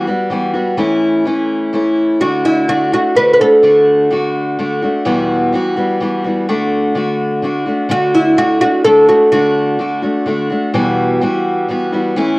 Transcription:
0.07 G3 B3 F#4
0.30 E3 G3 B3 F#4
0.54 G3 B3 F#4
0.77 E3 A3 C#4 E4
1.25 E3 A3 C#4 E4
1.73 E3 A3 C#4 E4
2.20 D3 A3 D4 F#4
2.45 E4
2.68 D3 A3 D4 F#4
2.92 A3 D4 F#4
3.15 D3 A3 D4 F#4 B4
3.34 B4
3.40 A3 D4 F#4 A4
3.63 D3 A3 D4 F#4
4.11 D3 A3 D4 F#4
4.59 D3 A3 D4 F#4
4.82 A3 D4 F#4
5.05 E2 B2 E3 G3 B3 F#4
5.52 E3 G3 B3 F#4
5.76 E3 G3 B3 F#4
6.00 E3 G3 B3 F#4
6.24 E3 G3 B3 F#4
6.49 D3 A3 D4 F#4
6.95 D3 A3 D4 F#4
7.42 D3 A3 D4 F#4
7.66 A3 D4 F#4
7.89 D3 A3 D4 F#4
8.15 E4
8.37 D3 A3 D4 F#4
8.61 A3 D4 F#4
8.84 D3 A3 D4 F#4 A4
9.08 A3 D4 F#4
9.32 D3 A3 D4 F#4
9.79 D3 A3 D4 F#4
10.02 A3 D4 F#4
10.26 D3 A3 D4 F#4
10.50 A3 D4 F#4
10.73 E2 B2 E3 G3 B3 F#4
11.21 E3 G3 B3 F#4
11.68 E3 G3 B3 F#4
11.92 E3 G3 B3 F#4
12.16 E3 A3 C#4 E4

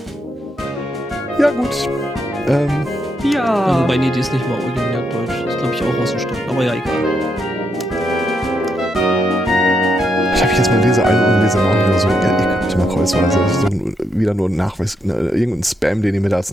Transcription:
0.06 D#2 G#3, concert bass drum, snare
0.24 G#3 C4 D#4
0.41 G#3 C4 D#4
0.58 C#2 G#3 F4 G#4 C5 D#5 D#6, concert bass drum, snare, crash
0.75 G#3 F4 A#4 C#5 C#6
0.94 G#3 F4, snare
1.10 G#1 F4 C#5 F5 F6, concert bass drum, snare
1.27 G#3 F4 C5 D#5 D#6
1.46 G#3 F4, snare
1.63 C#2 F4 G#4 C#5 C#6, concert bass drum, snare
1.81 G#3 F4
1.97 G#3 F4 G#4 C5 C6
2.15 G#1 G4 A#4 A#5, concert bass drum, snare
2.32 G#3 F4 G#4 G#5, snare
2.50 G#3 F4, snare
2.67 D#2 G3 D#4 G4 G5, concert bass drum, snare
2.85 G3 D#4 G#4 A#4 C5 C6
3.02 G3 D#4 A#4, snare
3.19 A#1 G4 A#4 A#5, concert bass drum, snare
3.37 G3 D#4 A#4
3.54 G3 D#4 A#4, snare
3.71 F2 F3 C4 F4 G#4 G#5, concert bass drum, snare
3.89 F3 C4 D#4 F4
4.06 F3 C4 F4
4.24 C2 C4, concert bass drum, snare
4.41 F3 C4 D#4 F4, snare
4.59 F3 C4 F4, snare
4.76 C#2 F3 A#3 G4 C5 D#5 D#6, concert bass drum, snare, crash
4.93 F3 A#3 F4 A#4 C#5 C#6
5.11 F3 A#3 F4, snare
5.28 C#2 F4 C#5 F5 F6, concert bass drum, snare
5.46 F3 A#3 F4 C5 D#5 D#6
5.63 F3 A#3 F4, snare
5.81 C#2 A#4 C#5 C#6, concert bass drum, snare
5.99 F3 A#3 F4
6.15 F3 A#3 F4 G#4 C5 C6
6.33 C#2 F4 A#4 A#5, concert bass drum, snare
6.50 F3 A#3 F4 G#4 G#5, snare
6.68 F3 A#3 F4, snare
6.85 D#2 G3 A#3 D#4 G4 G5, concert bass drum, snare
7.03 G3 A#3 D#4 G#4 C5 C6
7.20 G3 A#3 D#4, snare
7.37 A#1 G4 A#4 A#5, concert bass drum, snare
7.55 G3 A#3 D#4
7.73 G3 A#3 D#4 G4, snare
7.90 E2 A#3 C4 E4 G4 G5, concert bass drum, snare
8.08 A#3 C4 G4
8.25 A#3 C4 G4
8.42 E2 C4, concert bass drum, snare
8.60 A#3 C4 E4 G4
8.77 A#3 C4 G4 C5 E5 E6
8.94 F#2 A#3 D#4 F#4 A#4 D#5 D#6, concert bass drum, snare, crash
9.12 A#3 C#4 D#4
9.29 A#3 C#4 D#4, snare
9.46 F#2 F4 F#5 A#5 A#6, concert bass drum, snare
9.64 A#3 C#4 D#4
9.82 A#3 C#4 D#4, snare
9.99 F#2 D#4 F5 G#5 G#6, concert bass drum, snare
10.16 A#3 C#4 D#4 F4
10.33 A#3 C#4 D#4 F#4
10.52 F#2, concert bass drum, snare
10.69 A#3 C#4 D#4, snare
10.87 A#3 C#4 D#4, snare
11.04 F#2 G#3 C4 D#5 F#5 F#6, concert bass drum, snare
11.22 G#3 C4 D#4
11.39 G#3 C4 D#4, snare
11.56 F#2 C5 D#5 D#6, concert bass drum, snare
11.74 G#3 C4 D#4
11.91 G#3 C4 D#4, snare
12.08 F#2 D#4 D#5 F#5 F#6, concert bass drum, snare
12.27 G#3 C4 C#4 D#4
12.44 G#3 C4 D#4
12.61 F#2 D#4, concert bass drum, snare
12.78 G#3 C4 D#4, snare
12.96 G#3 C4 C#4 D#4, snare
13.13 F2 G#3 C#4 F4 C5 D#5 D#6, concert bass drum, snare, crash
13.30 A#4 C#5 C#6
13.48 snare
13.65 G#3 F4 C#5

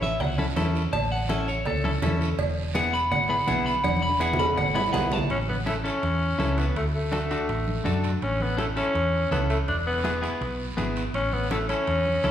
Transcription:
Already playing: A1
0.02 E5, high conga, short guiro
0.20 C#2 F#5, cowbell, high conga, low conga, long guiro
0.38 C#4 E4 A4, high conga
0.56 E2 C#4 E4 A4, cowbell, high conga, low timbale, short guiro
0.75 short guiro
0.93 A1 A5, cowbell, high conga, low conga, long guiro
1.12 F#5
1.29 C#4 E4 A4 E5, cowbell, high conga, short guiro
1.48 C#5, short guiro
1.65 C#2 A4, cowbell, high conga, low conga, long guiro
1.84 C#4 E4 A4, high conga
2.02 E2 C#4 E4 A4, cowbell, high conga, low conga, low timbale, short guiro
2.21 short guiro
2.38 E1, cowbell, high conga, low conga, long guiro
2.75 B3 E4 G#4 F#5, cowbell, high conga, short guiro
2.93 B5, short guiro
3.11 G#1 F#5, cowbell, high conga, low conga, long guiro
3.29 B3 E4 G#4 B5
3.47 B1 B3 E4 G#4 F#5, cowbell, high conga, low conga, short guiro
3.66 B5, short guiro
3.84 E1 F#5, cowbell, high conga, long guiro
3.97 high conga
4.02 B5
4.09 high conga
4.20 B3 E4 G#4 F#5, cowbell, short guiro
4.33 low conga
4.39 B5, high timbale, short guiro
4.57 G#1 F#5, cowbell, low conga, long guiro
4.75 B3 E4 G#4 B5, low timbale
4.93 B1 B3 E4 G#4 F#5, cowbell, low conga, low timbale, short guiro
5.12 A5, low timbale, short guiro
5.18 low conga
5.30 A1 C#4, high conga, high timbale, long guiro
5.49 B3, high conga
5.66 A3 C#4 E4 A4, high conga, high timbale, short guiro
5.84 C#4 E4 A4, high timbale, short guiro
6.03 E2, high conga, high timbale, long guiro
6.38 C#2 C#4 E4 A4, high conga, high timbale, low timbale, short guiro
6.58 B3, high timbale, short guiro
6.76 D2 A3, high conga, high timbale, long guiro
6.95 A3
7.12 D4 F#4 A4, high conga, high timbale, short guiro
7.31 D4 F#4 A4, high timbale, short guiro
7.49 A1, high conga, high timbale, long guiro
7.67 high conga
7.85 F#2 D4 F#4 A4, high conga, high timbale, short guiro
8.04 high timbale, short guiro
8.22 A1 C#4, high conga, high timbale, long guiro
8.40 B3, high conga
8.57 A3 C#4 E4 A4, high conga, high timbale, short guiro
8.76 C#4 E4 A4, high timbale, short guiro
8.95 E2, high conga, high timbale, long guiro
9.31 C#2 B3 C#4 E4 A4, high conga, high timbale, short guiro
9.50 A3, high timbale, short guiro
9.68 E1 D4, high conga, high timbale, long guiro
9.87 B3
10.04 B3 E4 G#4, high conga, high timbale, short guiro
10.22 B3 E4 G#4, high timbale, short guiro
10.41 B1, high conga, high timbale, long guiro
10.77 G#1 B3 E4 G#4, high conga, high timbale, short guiro
10.96 high timbale, short guiro
11.14 A1 C#4, high conga, high timbale, long guiro
11.32 B3, high conga
11.50 A3 C#4 E4 A4, high conga, high timbale, short guiro
11.68 C#4 E4 A4, high timbale, short guiro
11.87 E2, high conga, high timbale, long guiro
12.06 high conga
12.24 C#2 C#4 E4 A4, high conga, high timbale, short guiro

